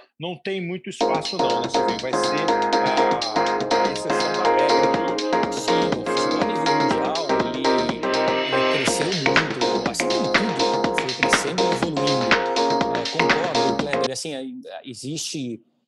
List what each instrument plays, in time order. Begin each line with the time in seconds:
1.01 upright piano G#2 C4 F4 G#4 A#4, ambient pad D#4, closed hi-hat, tambourine
1.15 fm bass G#1, closed hi-hat
1.25 closed hi-hat, tambourine
1.31 ambient pad G#4
1.39 fm bass G#1, upright piano G#2 C4 F4 G#4 A#4, closed hi-hat, tambourine
1.50 closed hi-hat, tambourine
1.54 ambient pad C5
1.64 closed hi-hat, high conga
1.74 upright piano G#2 C4 F4 G#4 A#4, closed hi-hat, tambourine
1.88 fm bass C2, closed hi-hat, tambourine
1.99 closed hi-hat, tambourine
2.13 fm bass G#1, upright piano G#2 C4 F4 G#4 C5, closed hi-hat
2.23 closed hi-hat, tambourine, high conga
2.38 closed hi-hat, tambourine
2.48 upright piano G#2 C4 F4 G#4 A#4, closed hi-hat, tambourine
2.62 closed hi-hat
2.73 upright piano G#2 C4 F4 G#4 A#4, closed hi-hat, tambourine
2.86 closed hi-hat, tambourine, high conga
2.96 upright piano G#2 C4 F4 G#4 A#4, closed hi-hat, tambourine
3.11 fm bass G#1, closed hi-hat
3.21 closed hi-hat, tambourine
3.35 fm bass G#1, upright piano G#2 C4 F4 G#4 A#4, closed hi-hat, tambourine
3.46 closed hi-hat, tambourine
3.60 closed hi-hat, high conga
3.70 upright piano G#2 C4 F4 G#4 A#4, closed hi-hat, tambourine
3.84 fm bass C2, closed hi-hat, tambourine
3.96 closed hi-hat, tambourine
4.10 fm bass G#1, upright piano G#2 C4 F4 G#4 C5, closed hi-hat
4.20 closed hi-hat, tambourine, high conga
4.34 closed hi-hat, tambourine
4.45 upright piano C4 F4 G#4 A#4, closed hi-hat, tambourine
4.59 closed hi-hat
4.69 upright piano A#2 C#4 F4 G#4 A#4, closed hi-hat, tambourine
4.83 closed hi-hat, tambourine, high conga
4.94 upright piano A#2 C#4 F4 G#4 A#4, kick, closed hi-hat, tambourine
5.08 fm bass A#1, closed hi-hat
5.18 closed hi-hat, tambourine
5.33 fm bass A#1, upright piano A#2 C#4 F4 G#4 A#4, closed hi-hat, tambourine
5.43 kick, closed hi-hat, tambourine
5.57 closed hi-hat, high conga
5.67 upright piano A#2 C#4 F4 G#4 A#4, closed hi-hat, tambourine
5.81 fm bass C#2, closed hi-hat, tambourine
5.92 kick, closed hi-hat, tambourine
6.06 fm bass A#1, upright piano A#2 C#4 F4 G#4 C5, closed hi-hat
6.17 closed hi-hat, tambourine, high conga
6.31 closed hi-hat, tambourine
6.41 upright piano A#2 C#4 F4 G#4 A#4, kick, closed hi-hat, tambourine
6.56 closed hi-hat
6.66 upright piano C#4 F4 G#4 A#4, closed hi-hat, tambourine
6.80 closed hi-hat, tambourine, high conga
6.91 upright piano C3 C4 D#4 G4 A#4, ambient pad F4, kick, closed hi-hat
7.05 fm bass C2, closed hi-hat
7.12 ambient pad A#4, closed hi-hat, tambourine
7.29 fm bass C2, upright piano C3 C4 D#4 G4 A#4, closed hi-hat, tambourine
7.39 kick, closed hi-hat, tambourine
7.54 closed hi-hat, high conga
7.64 upright piano C3 C4 D#4 G4 A#4, closed hi-hat, tambourine
7.78 fm bass D#2, ambient pad D#5, closed hi-hat, tambourine
7.89 kick, closed hi-hat, tambourine, reverse cymbal
8.03 fm bass C2, upright piano C3 C4 D#4 G4 C5, closed hi-hat
8.14 upright piano C3 C4 D#4 G4 A#4, closed hi-hat, tambourine, high conga
8.28 upright piano C3 C4 D#4 G4 A#4, kick, closed hi-hat, tambourine
8.52 upright piano C3 C4 D#4 G4 C5
8.86 upright piano G#2 C4 F4 G#4 A#4, kick, closed hi-hat, crash, tambourine
9.01 fm bass G#1, snare, closed hi-hat
9.12 open hi-hat, tambourine
9.26 fm bass G#1, upright piano G#2 C4 F4 G#4 A#4, finger snap, closed hi-hat, tambourine
9.37 kick, snare, clap, closed hi-hat
9.50 snare, closed hi-hat, high conga
9.61 upright piano G#2 C4 F4 G#4 A#4, closed hi-hat, open hi-hat, tambourine
9.75 fm bass C2, closed hi-hat, tambourine
9.86 kick, closed hi-hat
10.00 fm bass G#1, upright piano G#2 C4 F4 G#4 C5, finger snap, closed hi-hat
10.10 closed hi-hat, open hi-hat, tambourine, high conga
10.24 closed hi-hat, tambourine
10.35 upright piano G#2 C4 F4 G#4 A#4, kick, snare, clap, closed hi-hat, tambourine
10.49 snare, closed hi-hat
10.59 upright piano G#2 C4 F4 G#4 A#4, closed hi-hat, open hi-hat, tambourine
10.73 closed hi-hat, tambourine, high conga
10.84 upright piano G#2 C4 F4 G#4 A#4, kick, closed hi-hat, tambourine
10.98 fm bass G#1, finger snap, snare, closed hi-hat
11.09 closed hi-hat, open hi-hat, tambourine
11.23 fm bass G#1, upright piano G#2 C4 F4 G#4 A#4, finger snap, closed hi-hat, tambourine
11.33 kick, snare, clap, closed hi-hat
11.47 closed hi-hat, high conga
11.58 upright piano G#2 C4 F4 G#4 A#4, closed hi-hat, open hi-hat, tambourine
11.72 fm bass C2, snare, closed hi-hat, tambourine
11.83 kick, closed hi-hat, tambourine
11.96 fm bass G#1, upright piano G#2 C4 F4 G#4 C5, closed hi-hat, open hi-hat
12.07 closed hi-hat, open hi-hat, tambourine, high conga
12.21 snare, closed hi-hat, tambourine
12.32 upright piano C4 F4 G#4 A#4, kick, snare, clap, closed hi-hat, tambourine
12.46 closed hi-hat
12.56 upright piano A#2 C#4 F4 G#4 A#4, closed hi-hat, open hi-hat, tambourine
12.70 closed hi-hat, tambourine, high conga
12.81 upright piano A#2 C#4 F4 G#4 A#4, kick, closed hi-hat, tambourine
12.95 fm bass A#1, snare, closed hi-hat
13.05 open hi-hat, tambourine
13.19 fm bass A#1, upright piano A#2 C#4 F4 G#4 A#4, finger snap, closed hi-hat, tambourine
13.29 kick, snare, clap, closed hi-hat, tambourine
13.44 snare, closed hi-hat, high conga
13.55 upright piano A#2 C#4 F4 G#4 A#4, ambient pad G#5, closed hi-hat, open hi-hat, tambourine
13.69 fm bass C#2, closed hi-hat, tambourine
13.79 kick, closed hi-hat, tambourine
13.93 fm bass A#1, upright piano A#2 C#4 F4 G#4 C5, finger snap, closed hi-hat